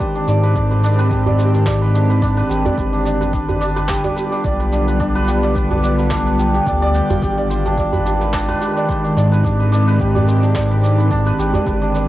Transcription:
Already playing: D#3 G#3 C4 D4 G4 D5
0.00 C5, kick, cabasa
0.15 D4, cabasa
0.28 G#2 D5, cabasa
0.43 B4, cabasa
0.56 D4, kick, cabasa
0.71 B4, djembe tone, cabasa
0.84 D4, cabasa
0.99 B4, djembe slap, cabasa
1.11 G4, kick, cabasa
1.26 D5, djembe bass, cabasa
1.39 C5, cabasa
1.54 D4, djembe slap, cabasa
1.66 D5, kick, clap, cabasa
1.82 B4, cabasa
1.94 D4, cabasa
2.10 B4, cabasa
2.22 D4, kick, cabasa
2.37 B4, cabasa
2.50 G#1 G4, cabasa
2.65 D5, djembe bass, cabasa
2.78 G1 D3 B4, kick, cabasa
2.93 D4, cabasa
3.05 D5, cabasa
3.10 F4
3.17 G3 B3 B4, djembe tone, cabasa
3.21 djembe slap
3.33 D4, kick, cabasa
3.48 B4, djembe bass, cabasa
3.61 D4, cabasa
3.76 B4, djembe slap, cabasa
3.89 G4, kick, clap, cabasa
4.04 D5, djembe slap, djembe tone, cabasa
4.16 B4, cabasa
4.32 D4, cabasa
4.44 B1 D5, kick, cabasa
4.60 B4, cabasa
4.73 D4 B4, cabasa
4.88 B4, cabasa
5.00 D4, kick, cabasa
5.15 B4, djembe tone, cabasa
5.28 G4, cabasa
5.43 D5, djembe slap, cabasa
5.55 B4, kick, cabasa
5.71 D4, djembe bass, cabasa
5.83 D5, cabasa
5.98 B4, djembe slap, cabasa
6.11 D4, kick, clap, cabasa
6.26 B4, cabasa
6.39 G4, cabasa
6.54 G4, cabasa
6.67 D2 D5, kick, cabasa
6.82 D5, cabasa
6.95 G5, cabasa
7.10 G1 F4, djembe bass, cabasa
7.22 G#1 D#3 G4, kick, cabasa
7.37 D5, cabasa
7.45 G#3
7.50 C5, cabasa
7.65 D4, djembe slap, djembe tone, cabasa
7.78 D5, kick, cabasa
7.93 B4, djembe bass, cabasa
8.06 D4, cabasa
8.21 C4 B4, djembe slap, cabasa
8.33 D4, kick, clap, cabasa
8.43 G4
8.48 B4, djembe slap, djembe tone, cabasa
8.61 G4, cabasa
8.76 D5, cabasa
8.89 C5, kick, cabasa
9.04 D4, cabasa
9.17 G#2 D5, cabasa
9.32 B4, cabasa
9.44 D4, kick, cabasa
9.59 B4, djembe tone, cabasa
9.72 D4, cabasa
9.87 B4, djembe slap, cabasa
10.00 G4, kick, cabasa
10.15 D5, djembe bass, cabasa
10.28 C5, cabasa
10.43 D4, djembe slap, cabasa
10.55 D5, kick, clap, cabasa
10.70 B4, cabasa
10.83 D4, cabasa
10.98 B4, cabasa
11.11 D4, kick, cabasa
11.26 B4, cabasa
11.39 G#1 G4, cabasa
11.54 D5, djembe bass, cabasa
11.66 G1 D3 B4, kick, cabasa
11.82 D4, cabasa
11.94 D5, cabasa

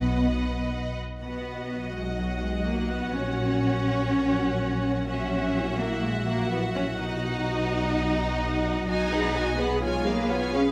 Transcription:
Already playing: B1 B2 B3 D#4 F#4 B4 D#5 F#5
1.20 B1 B2 B3 F#4 D#5 F#5
1.37 B3
1.54 F#4
1.70 B4
1.86 F#4
1.94 G#3
2.01 D#4
2.18 F#3
2.33 B3
2.42 G#3
2.50 F#4
2.66 A#3 B4
2.83 F#4
2.91 B3
2.98 D#4
3.14 A#1 A#2 C#4 C#5
3.31 F#3
3.47 F#4
3.62 C#4
3.79 F#4
3.95 C#4
4.11 A#2
4.27 F#3
4.43 F#4
4.60 C#4
4.76 F#4
4.91 C#4
5.08 A#2 C#4 F#4 E5 F#5
5.25 F#3
5.40 F#4
5.56 E4
5.72 F#4
5.80 A#3
5.89 E4
6.04 A#2 G#3
6.21 F#3
6.28 A#3
6.37 F#4
6.51 B3 E4
6.68 F#4
6.75 C#4
6.84 E4
6.99 B1 B2 D#4 D#5
7.15 F#3
7.31 F#4
7.47 D#4
7.63 F#4
7.78 D#4
7.94 B3
8.10 F#3
8.26 F#4
8.42 D#4
8.58 F#4
8.73 D#4
8.87 B1 B2 D#4 F#4 D#5 G#5
9.04 G#3
9.12 G#4 B4 F#5
9.20 F#4
9.35 F#4 G#4 D#5 G#5
9.52 F#4
9.58 B3 G#4 B4 F#5
9.67 D#4
9.83 B2 G#3 F4 C#5 G#5
9.99 G#3
10.06 A#3 G#4 B4 F5
10.15 F4
10.30 B3 F4 G#4 C#5 G#5
10.47 F4
10.54 C#4 G#4 B4 F5
10.63 C#4

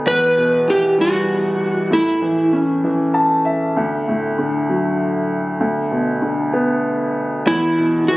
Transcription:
0.06 E2 B4
0.37 B2
0.68 E3 G4
0.98 G3 F#4
1.91 A2 E4
2.22 E3
2.53 C#4
2.84 E3
3.14 A5
3.45 E5
3.77 D2
4.08 A2
4.38 D3
4.69 F#3
5.60 D2
5.91 B2
6.22 D3
6.53 B3
7.46 E2 E4
7.78 B2
8.08 E3 F#4

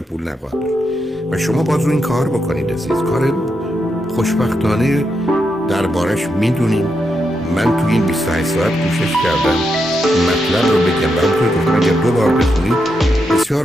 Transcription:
0.53 A2 E3 C4 G4 A4 B4
2.90 F2 F3 A3 E4 F4 A4 E5
5.28 E2 E3 B3 D4 E4 G4 D5, riser
7.65 D4 E4 G4
9.14 B5
9.44 D4 E4 G4 G5
9.74 E5
10.03 A2 E3 C4 G4 A4 B4, snare, crash, downlifter, riser
10.63 C4 G4 A4, snare
11.22 C4 G4 A4, snare
11.66 C4 G4 A4
11.82 snare
12.26 C4 G4 A4
12.41 F2 F3 A3 G4 C5, kick, snare
12.56 closed hi-hat
12.70 E4 F4 A4
12.86 closed hi-hat
13.00 kick, snare
13.15 closed hi-hat
13.30 E4 F4 A4

